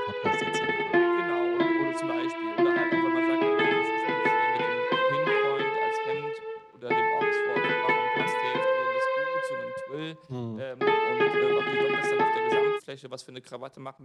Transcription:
Already playing: qanun G#4 B4, violin section B4
0.06 ney B4
0.23 ney A4, violin section A4, qanun A4
0.33 qanun A4
0.41 qanun A4
0.47 qanun A4
0.54 qanun A4
0.63 qanun A4
0.69 ney G#4, qanun A4
0.79 qanun A4
0.88 ney F4, violin section F4
0.93 qanun F4
1.40 ney F4
1.55 ney E4, violin section E4
1.60 qanun E4
2.16 ney F4
2.22 ney E4
2.57 violin section F4, qanun F4
2.72 ney E4, violin section E4
2.76 qanun E4
2.88 ney E4, violin section E4, qanun E4
3.39 ney G#4, qanun G#4
3.54 ney A4, violin section A4
3.59 qanun A4
3.64 qanun G#4
3.69 ney A4, qanun A4, violin section A4
4.03 ney B4, violin section B4
4.08 qanun B4
4.19 ney A4, violin section A4
4.25 qanun A4, ney B4
4.35 ney A4
4.55 ney B4, violin section B4
4.59 qanun B4
4.88 ney C5, violin section C5, qanun C5
5.23 violin section G#4, qanun G#4
5.46 ney B4
5.52 ney A4
5.57 violin section A4, qanun A4
6.89 ney A4, violin section A4, qanun A4
7.21 ney G#4, qanun G#4
7.54 ney B4, violin section B4, qanun B4
7.64 qanun A4, ney B4 C5
7.69 qanun B4
7.88 ney A4, qanun A4
8.16 qanun A4 B4
8.21 ney B4, violin section B4
8.54 ney C5, qanun C5, violin section C5
10.81 qanun G#4
10.87 violin section A4, qanun A4, ney A4
11.20 qanun G#4, violin section G#4, ney G#4
11.33 qanun G#4
11.42 qanun G#4
11.50 qanun G#4
11.59 qanun G#4
11.66 qanun G#4
11.73 qanun G#4
11.80 qanun G#4
11.87 ney G#4, qanun G#4
11.93 qanun G#4
12.03 qanun G#4
12.19 ney A4, qanun A4, violin section A4
12.52 qanun G#4, ney G#4, violin section G#4

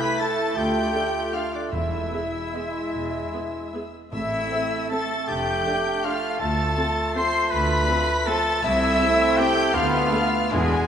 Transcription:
Already playing: french horn section A3 E4, bassoon A3, clarinet E4
0.00 trumpet B4, flute B5, violin section B5 B6
0.19 viola section E4 A4, trumpet A4, flute A5, violin section A5 A6
0.55 double bass section D2, cello section D2, clarinet F4, french horn section F4, trumpet G4, flute G5, violin section G5 G6
0.94 viola section D4 A4
1.33 viola section D4 A4, trumpet F4, flute F5, violin section F5 F6
1.53 trumpet D4, violin section D5 D6, flute D5
1.71 double bass section E1, timpani E2, cello section E2, french horn section G#3 E4, trumpet E4, clarinet E4, violin section E5 E6, flute E5
2.13 viola section B3 G#4
2.53 bassoon G#3, viola section B3 G#4
2.92 double bass section E1, cello section E2
3.33 viola section B3 G#4
3.73 viola section B3 G#4
4.11 double bass section A1, cello section A2, timpani A2, bassoon A3, clarinet C4, trumpet E4, violin section E5 E6, flute E5
4.51 french horn section A3 C4, viola section C4 A4
4.90 french horn section A3 C4, viola section C4 A4, trumpet A4, flute A5, violin section A5 A6
5.28 double bass section F1, cello section F2, clarinet D4, trumpet G4, violin section G5 G6, flute G5
5.66 french horn section A3 D4, viola section D4 A4
6.04 french horn section A3 D4, viola section D4 A4, trumpet F4, violin section F5 F6, flute F5
6.39 cello section D2, double bass section D2, bassoon A3, clarinet F4, trumpet A4, flute A5, violin section A5 A6
6.77 french horn section F3 C4, viola section C4 A4
7.15 french horn section F3 C4, viola section C4 A4, trumpet C5, violin section C6 C7, flute C6
7.51 double bass section D2, cello section D2, trumpet B4, violin section B5 B6, flute B5
7.89 french horn section F3 C4, viola section C4 A4
8.26 french horn section F3 C4, viola section C4 A4, trumpet A4, flute A5, violin section A5 A6
8.62 double bass section C2, cello section C2, french horn section A3 C4, bassoon A3, trumpet E4, clarinet E4, flute E5, violin section E5 E6
9.00 viola section C4 A4
9.37 viola section C4 A4, trumpet G4, flute G5, violin section G5 G6
9.74 double bass section D2, cello section D2, french horn section A3 B3, bassoon B3, clarinet D4, trumpet F4, violin section F5 F6, flute F5
10.12 viola section B3 A4
10.51 double bass section E1, cello section E2, trumpet G#3, french horn section B3 D4, viola section D4 E4, violin section G#4 G#5, flute G#4

